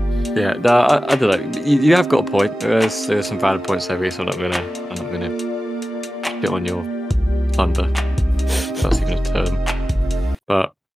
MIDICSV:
0, 0, Header, 1, 4, 480
1, 0, Start_track
1, 0, Tempo, 428571
1, 280, Time_signature, 4, 2, 24, 8
1, 11590, End_track
2, 0, Start_track
2, 0, Title_t, "Ambient pad"
2, 0, Program_c, 0, 92
2, 0, Note_on_c, 0, 58, 83
2, 0, Note_on_c, 0, 65, 77
2, 0, Note_on_c, 0, 67, 77
2, 0, Note_on_c, 0, 74, 92
2, 242, Note_off_c, 0, 58, 0
2, 242, Note_off_c, 0, 65, 0
2, 242, Note_off_c, 0, 74, 0
2, 278, Note_on_c, 0, 60, 86
2, 279, Note_on_c, 0, 63, 78
2, 279, Note_on_c, 0, 75, 94
2, 2160, Note_off_c, 0, 67, 0
2, 2180, Note_off_c, 0, 63, 0
2, 2180, Note_off_c, 0, 75, 0
2, 2199, Note_on_c, 0, 65, 78
2, 2199, Note_on_c, 0, 69, 81
2, 2200, Note_on_c, 0, 75, 98
2, 4081, Note_off_c, 0, 60, 0
2, 4100, Note_off_c, 0, 69, 0
2, 4101, Note_off_c, 0, 75, 0
2, 4120, Note_on_c, 0, 58, 84
2, 4120, Note_on_c, 0, 69, 76
2, 4120, Note_on_c, 0, 74, 96
2, 6021, Note_off_c, 0, 69, 0
2, 6037, Note_on_c, 0, 67, 77
2, 7915, Note_off_c, 0, 65, 0
2, 7921, Note_off_c, 0, 58, 0
2, 7922, Note_off_c, 0, 74, 0
2, 7957, Note_on_c, 0, 60, 82
2, 7957, Note_on_c, 0, 63, 80
2, 7958, Note_on_c, 0, 75, 96
2, 9840, Note_off_c, 0, 67, 0
2, 9859, Note_off_c, 0, 63, 0
2, 9875, Note_on_c, 0, 65, 77
2, 9876, Note_on_c, 0, 69, 80
2, 11590, Note_off_c, 0, 60, 0
2, 11590, Note_off_c, 0, 65, 0
2, 11590, Note_off_c, 0, 69, 0
2, 11590, Note_off_c, 0, 75, 0
2, 11590, End_track
3, 0, Start_track
3, 0, Title_t, "808-style bass"
3, 0, Program_c, 1, 38
3, 0, Note_on_c, 1, 31, 102
3, 251, Note_off_c, 1, 31, 0
3, 7960, Note_on_c, 1, 36, 112
3, 9115, Note_off_c, 1, 36, 0
3, 9161, Note_on_c, 1, 36, 99
3, 9621, Note_off_c, 1, 36, 0
3, 9879, Note_on_c, 1, 29, 111
3, 11035, Note_off_c, 1, 29, 0
3, 11082, Note_on_c, 1, 29, 108
3, 11439, Note_on_c, 1, 36, 99
3, 11456, Note_off_c, 1, 29, 0
3, 11590, Note_off_c, 1, 36, 0
3, 11590, End_track
4, 0, Start_track
4, 0, Title_t, "Drums"
4, 281, Note_on_c, 9, 42, 64
4, 393, Note_off_c, 9, 42, 0
4, 760, Note_on_c, 9, 42, 63
4, 872, Note_off_c, 9, 42, 0
4, 1000, Note_on_c, 9, 42, 67
4, 1112, Note_off_c, 9, 42, 0
4, 1241, Note_on_c, 9, 39, 106
4, 1242, Note_on_c, 9, 42, 79
4, 1353, Note_off_c, 9, 39, 0
4, 1354, Note_off_c, 9, 42, 0
4, 1481, Note_on_c, 9, 42, 64
4, 1593, Note_off_c, 9, 42, 0
4, 1719, Note_on_c, 9, 42, 69
4, 1831, Note_off_c, 9, 42, 0
4, 2199, Note_on_c, 9, 42, 65
4, 2311, Note_off_c, 9, 42, 0
4, 2679, Note_on_c, 9, 42, 62
4, 2791, Note_off_c, 9, 42, 0
4, 2918, Note_on_c, 9, 42, 71
4, 3030, Note_off_c, 9, 42, 0
4, 3159, Note_on_c, 9, 39, 108
4, 3160, Note_on_c, 9, 42, 76
4, 3271, Note_off_c, 9, 39, 0
4, 3272, Note_off_c, 9, 42, 0
4, 3400, Note_on_c, 9, 42, 64
4, 3512, Note_off_c, 9, 42, 0
4, 3639, Note_on_c, 9, 42, 71
4, 3751, Note_off_c, 9, 42, 0
4, 4121, Note_on_c, 9, 42, 66
4, 4233, Note_off_c, 9, 42, 0
4, 4601, Note_on_c, 9, 42, 62
4, 4713, Note_off_c, 9, 42, 0
4, 4839, Note_on_c, 9, 42, 71
4, 4951, Note_off_c, 9, 42, 0
4, 5080, Note_on_c, 9, 39, 106
4, 5081, Note_on_c, 9, 42, 79
4, 5192, Note_off_c, 9, 39, 0
4, 5193, Note_off_c, 9, 42, 0
4, 5321, Note_on_c, 9, 42, 65
4, 5433, Note_off_c, 9, 42, 0
4, 5559, Note_on_c, 9, 42, 71
4, 5671, Note_off_c, 9, 42, 0
4, 6040, Note_on_c, 9, 42, 64
4, 6152, Note_off_c, 9, 42, 0
4, 6520, Note_on_c, 9, 42, 63
4, 6632, Note_off_c, 9, 42, 0
4, 6758, Note_on_c, 9, 42, 68
4, 6870, Note_off_c, 9, 42, 0
4, 7000, Note_on_c, 9, 39, 106
4, 7001, Note_on_c, 9, 42, 79
4, 7112, Note_off_c, 9, 39, 0
4, 7113, Note_off_c, 9, 42, 0
4, 7241, Note_on_c, 9, 42, 61
4, 7353, Note_off_c, 9, 42, 0
4, 7479, Note_on_c, 9, 42, 71
4, 7591, Note_off_c, 9, 42, 0
4, 7959, Note_on_c, 9, 36, 115
4, 7959, Note_on_c, 9, 42, 65
4, 8071, Note_off_c, 9, 36, 0
4, 8071, Note_off_c, 9, 42, 0
4, 8440, Note_on_c, 9, 42, 64
4, 8552, Note_off_c, 9, 42, 0
4, 8679, Note_on_c, 9, 42, 70
4, 8791, Note_off_c, 9, 42, 0
4, 8921, Note_on_c, 9, 39, 103
4, 8922, Note_on_c, 9, 42, 77
4, 9033, Note_off_c, 9, 39, 0
4, 9034, Note_off_c, 9, 42, 0
4, 9160, Note_on_c, 9, 42, 64
4, 9161, Note_on_c, 9, 36, 89
4, 9272, Note_off_c, 9, 42, 0
4, 9273, Note_off_c, 9, 36, 0
4, 9398, Note_on_c, 9, 42, 70
4, 9510, Note_off_c, 9, 42, 0
4, 9879, Note_on_c, 9, 36, 114
4, 9880, Note_on_c, 9, 42, 64
4, 9991, Note_off_c, 9, 36, 0
4, 9992, Note_off_c, 9, 42, 0
4, 10359, Note_on_c, 9, 42, 62
4, 10471, Note_off_c, 9, 42, 0
4, 10598, Note_on_c, 9, 42, 66
4, 10710, Note_off_c, 9, 42, 0
4, 10840, Note_on_c, 9, 39, 104
4, 10841, Note_on_c, 9, 42, 78
4, 10952, Note_off_c, 9, 39, 0
4, 10953, Note_off_c, 9, 42, 0
4, 11081, Note_on_c, 9, 42, 62
4, 11082, Note_on_c, 9, 36, 90
4, 11193, Note_off_c, 9, 42, 0
4, 11194, Note_off_c, 9, 36, 0
4, 11320, Note_on_c, 9, 42, 72
4, 11432, Note_off_c, 9, 42, 0
4, 11590, End_track
0, 0, End_of_file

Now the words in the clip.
yeah, no, I, I don't know. You, you have got a point. There's there's some valid points there, Reece. I'm not gonna I'm not gonna spit on your thunder. That's even a term. But